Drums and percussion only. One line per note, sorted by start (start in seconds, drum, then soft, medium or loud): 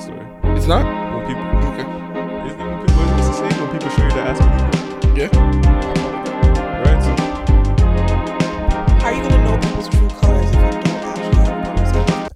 2.88 kick loud
2.88 closed hi-hat medium
2.88 crash loud
3.08 closed hi-hat soft
3.18 closed hi-hat medium
3.37 closed hi-hat medium
3.51 snare loud
3.51 closed hi-hat medium
3.81 closed hi-hat medium
3.98 kick loud
3.98 closed hi-hat medium
4.10 closed hi-hat medium
4.40 kick loud
4.40 closed hi-hat medium
4.59 closed hi-hat medium
4.72 snare loud
4.72 closed hi-hat loud
4.90 closed hi-hat soft
5.02 kick loud
5.02 closed hi-hat medium
5.20 closed hi-hat medium
5.33 kick loud
5.33 closed hi-hat medium
5.53 closed hi-hat soft
5.63 kick loud
5.63 closed hi-hat medium
5.82 closed hi-hat medium
5.96 snare loud
5.96 closed hi-hat medium
6.26 closed hi-hat medium
6.43 kick loud
6.43 closed hi-hat medium
6.55 closed hi-hat medium
6.85 kick loud
6.85 closed hi-hat medium
7.04 snare soft
7.04 closed hi-hat soft
7.17 snare loud
7.17 closed hi-hat loud
7.35 closed hi-hat soft
7.47 kick loud
7.47 closed hi-hat medium
7.65 closed hi-hat medium
7.78 kick loud
7.78 closed hi-hat loud
7.97 closed hi-hat soft
8.08 closed hi-hat medium
8.27 closed hi-hat medium
8.40 snare loud
8.40 closed hi-hat medium
8.71 closed hi-hat medium
8.88 kick loud
8.88 closed hi-hat medium
9.00 closed hi-hat medium
9.30 kick loud
9.30 closed hi-hat medium
9.49 closed hi-hat soft
9.62 snare loud
9.62 closed hi-hat loud
9.80 closed hi-hat soft
9.92 kick loud
9.92 closed hi-hat medium
10.10 closed hi-hat medium
10.23 kick loud
10.23 closed hi-hat medium
10.42 closed hi-hat soft
10.53 kick loud
10.53 closed hi-hat medium
10.72 closed hi-hat medium
10.85 snare loud
10.85 closed hi-hat medium
11.02 closed hi-hat soft
11.16 closed hi-hat medium
11.33 kick loud
11.33 closed hi-hat medium
11.45 closed hi-hat medium
11.65 closed hi-hat soft
11.77 closed hi-hat medium
11.94 snare soft
11.94 closed hi-hat medium
12.07 snare loud
12.07 closed hi-hat loud